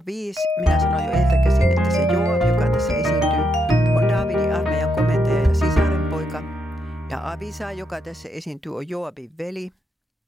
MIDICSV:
0, 0, Header, 1, 4, 480
1, 0, Start_track
1, 0, Key_signature, -3, "major"
1, 0, Tempo, 318979
1, 999, Time_signature, 4, 2, 24, 8
1, 12434, End_track
2, 0, Start_track
2, 0, Title_t, "Vibraphone"
2, 0, Program_c, 0, 11
2, 552, Note_on_c, 0, 75, 83
2, 1004, Note_on_c, 0, 79, 89
2, 1028, Note_off_c, 0, 75, 0
2, 1447, Note_off_c, 0, 79, 0
2, 1485, Note_on_c, 0, 77, 80
2, 1955, Note_on_c, 0, 76, 81
2, 1974, Note_off_c, 0, 77, 0
2, 2425, Note_on_c, 0, 72, 86
2, 2449, Note_off_c, 0, 76, 0
2, 2921, Note_on_c, 0, 74, 84
2, 2924, Note_off_c, 0, 72, 0
2, 3364, Note_off_c, 0, 74, 0
2, 3397, Note_on_c, 0, 72, 79
2, 4296, Note_off_c, 0, 72, 0
2, 4363, Note_on_c, 0, 74, 80
2, 4806, Note_off_c, 0, 74, 0
2, 4848, Note_on_c, 0, 79, 92
2, 5289, Note_off_c, 0, 79, 0
2, 5326, Note_on_c, 0, 77, 88
2, 5569, Note_off_c, 0, 77, 0
2, 5573, Note_on_c, 0, 75, 75
2, 5791, Note_off_c, 0, 75, 0
2, 5809, Note_on_c, 0, 75, 73
2, 8149, Note_off_c, 0, 75, 0
2, 12434, End_track
3, 0, Start_track
3, 0, Title_t, "Upright piano"
3, 0, Program_c, 1, 0
3, 989, Note_on_c, 1, 51, 63
3, 995, Note_on_c, 1, 63, 67
3, 1001, Note_on_c, 1, 75, 63
3, 1189, Note_off_c, 1, 51, 0
3, 1193, Note_off_c, 1, 63, 0
3, 1196, Note_off_c, 1, 75, 0
3, 1218, Note_on_c, 1, 55, 60
3, 1226, Note_on_c, 1, 67, 56
3, 1228, Note_on_c, 1, 70, 63
3, 1619, Note_off_c, 1, 55, 0
3, 1624, Note_off_c, 1, 67, 0
3, 1625, Note_off_c, 1, 70, 0
3, 1695, Note_on_c, 1, 52, 67
3, 1702, Note_on_c, 1, 64, 69
3, 1707, Note_on_c, 1, 76, 65
3, 2097, Note_off_c, 1, 52, 0
3, 2101, Note_off_c, 1, 64, 0
3, 2104, Note_off_c, 1, 76, 0
3, 2186, Note_on_c, 1, 55, 61
3, 2193, Note_on_c, 1, 67, 57
3, 2196, Note_on_c, 1, 70, 63
3, 2583, Note_off_c, 1, 55, 0
3, 2587, Note_off_c, 1, 67, 0
3, 2589, Note_off_c, 1, 70, 0
3, 2657, Note_on_c, 1, 56, 67
3, 2662, Note_on_c, 1, 68, 72
3, 2671, Note_on_c, 1, 72, 72
3, 3058, Note_off_c, 1, 56, 0
3, 3060, Note_off_c, 1, 68, 0
3, 3066, Note_off_c, 1, 72, 0
3, 3141, Note_on_c, 1, 65, 71
3, 3143, Note_on_c, 1, 53, 70
3, 3145, Note_on_c, 1, 77, 70
3, 3540, Note_off_c, 1, 65, 0
3, 3541, Note_off_c, 1, 53, 0
3, 3542, Note_off_c, 1, 77, 0
3, 3613, Note_on_c, 1, 53, 69
3, 3619, Note_on_c, 1, 65, 70
3, 3623, Note_on_c, 1, 77, 68
3, 3818, Note_off_c, 1, 53, 0
3, 3822, Note_off_c, 1, 65, 0
3, 3824, Note_off_c, 1, 77, 0
3, 3867, Note_on_c, 1, 56, 58
3, 3873, Note_on_c, 1, 68, 56
3, 3878, Note_on_c, 1, 70, 61
3, 4067, Note_off_c, 1, 56, 0
3, 4070, Note_off_c, 1, 68, 0
3, 4073, Note_off_c, 1, 70, 0
3, 4103, Note_on_c, 1, 56, 61
3, 4107, Note_on_c, 1, 68, 63
3, 4111, Note_on_c, 1, 70, 67
3, 4501, Note_off_c, 1, 56, 0
3, 4504, Note_off_c, 1, 68, 0
3, 4506, Note_off_c, 1, 70, 0
3, 4575, Note_on_c, 1, 51, 77
3, 4585, Note_on_c, 1, 63, 78
3, 4589, Note_on_c, 1, 75, 77
3, 4780, Note_off_c, 1, 51, 0
3, 4786, Note_off_c, 1, 63, 0
3, 4788, Note_off_c, 1, 75, 0
3, 4831, Note_on_c, 1, 51, 66
3, 4835, Note_on_c, 1, 63, 71
3, 4841, Note_on_c, 1, 75, 70
3, 5030, Note_off_c, 1, 51, 0
3, 5032, Note_off_c, 1, 63, 0
3, 5036, Note_off_c, 1, 75, 0
3, 5079, Note_on_c, 1, 55, 62
3, 5084, Note_on_c, 1, 67, 65
3, 5087, Note_on_c, 1, 70, 66
3, 5472, Note_off_c, 1, 55, 0
3, 5475, Note_off_c, 1, 67, 0
3, 5476, Note_off_c, 1, 70, 0
3, 5555, Note_on_c, 1, 51, 71
3, 5562, Note_on_c, 1, 63, 77
3, 5565, Note_on_c, 1, 75, 68
3, 5950, Note_off_c, 1, 51, 0
3, 5954, Note_off_c, 1, 63, 0
3, 5956, Note_off_c, 1, 75, 0
3, 6039, Note_on_c, 1, 55, 62
3, 6048, Note_on_c, 1, 67, 62
3, 6053, Note_on_c, 1, 70, 66
3, 6433, Note_off_c, 1, 55, 0
3, 6438, Note_off_c, 1, 67, 0
3, 6441, Note_off_c, 1, 70, 0
3, 6524, Note_on_c, 1, 55, 73
3, 6530, Note_on_c, 1, 67, 69
3, 6534, Note_on_c, 1, 70, 66
3, 6917, Note_off_c, 1, 55, 0
3, 6920, Note_off_c, 1, 67, 0
3, 6923, Note_off_c, 1, 70, 0
3, 7001, Note_on_c, 1, 51, 71
3, 7007, Note_on_c, 1, 63, 75
3, 7012, Note_on_c, 1, 75, 70
3, 7395, Note_off_c, 1, 51, 0
3, 7399, Note_off_c, 1, 63, 0
3, 7402, Note_off_c, 1, 75, 0
3, 7479, Note_on_c, 1, 51, 69
3, 7488, Note_on_c, 1, 63, 66
3, 7492, Note_on_c, 1, 75, 71
3, 7677, Note_off_c, 1, 51, 0
3, 7683, Note_off_c, 1, 63, 0
3, 7685, Note_off_c, 1, 75, 0
3, 7730, Note_on_c, 1, 55, 57
3, 7732, Note_on_c, 1, 67, 58
3, 7738, Note_on_c, 1, 70, 57
3, 7924, Note_off_c, 1, 55, 0
3, 7925, Note_off_c, 1, 67, 0
3, 7929, Note_off_c, 1, 70, 0
3, 7970, Note_on_c, 1, 55, 62
3, 7973, Note_on_c, 1, 67, 64
3, 7980, Note_on_c, 1, 70, 58
3, 8362, Note_off_c, 1, 55, 0
3, 8363, Note_off_c, 1, 67, 0
3, 8367, Note_off_c, 1, 70, 0
3, 8443, Note_on_c, 1, 51, 74
3, 8444, Note_on_c, 1, 63, 74
3, 8450, Note_on_c, 1, 75, 71
3, 8640, Note_off_c, 1, 51, 0
3, 8641, Note_off_c, 1, 63, 0
3, 8645, Note_off_c, 1, 75, 0
3, 8669, Note_on_c, 1, 62, 76
3, 8670, Note_on_c, 1, 58, 70
3, 8671, Note_on_c, 1, 51, 81
3, 8675, Note_on_c, 1, 63, 67
3, 8676, Note_on_c, 1, 67, 74
3, 8682, Note_on_c, 1, 70, 85
3, 12434, Note_off_c, 1, 51, 0
3, 12434, Note_off_c, 1, 58, 0
3, 12434, Note_off_c, 1, 62, 0
3, 12434, Note_off_c, 1, 63, 0
3, 12434, Note_off_c, 1, 67, 0
3, 12434, Note_off_c, 1, 70, 0
3, 12434, End_track
4, 0, Start_track
4, 0, Title_t, "Upright bass"
4, 0, Program_c, 2, 32
4, 992, Note_on_c, 2, 39, 86
4, 1663, Note_off_c, 2, 39, 0
4, 1706, Note_on_c, 2, 36, 84
4, 2379, Note_off_c, 2, 36, 0
4, 2432, Note_on_c, 2, 41, 78
4, 3548, Note_off_c, 2, 41, 0
4, 3625, Note_on_c, 2, 34, 86
4, 4076, Note_off_c, 2, 34, 0
4, 4110, Note_on_c, 2, 38, 65
4, 4335, Note_off_c, 2, 38, 0
4, 4344, Note_on_c, 2, 39, 86
4, 5467, Note_off_c, 2, 39, 0
4, 5549, Note_on_c, 2, 34, 90
4, 6223, Note_off_c, 2, 34, 0
4, 6278, Note_on_c, 2, 39, 83
4, 7397, Note_off_c, 2, 39, 0
4, 7487, Note_on_c, 2, 34, 83
4, 8155, Note_off_c, 2, 34, 0
4, 8194, Note_on_c, 2, 39, 85
4, 8623, Note_off_c, 2, 39, 0
4, 8672, Note_on_c, 2, 39, 89
4, 12434, Note_off_c, 2, 39, 0
4, 12434, End_track
0, 0, End_of_file